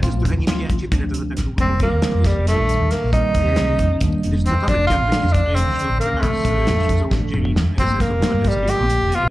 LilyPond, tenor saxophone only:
\new Staff \with { instrumentName = "Tenor saxophone" } { \time 7/8 \key f \mixolydian \tempo 4 = 135 r2. r8 | c'8 bes4 g8 a4 bes8 | ees'2 r4 c'8 | d'8 f'4 d'8 c'4 bes8 |
a2 r4. | c'8 bes4 g8 g'4 f'8 | }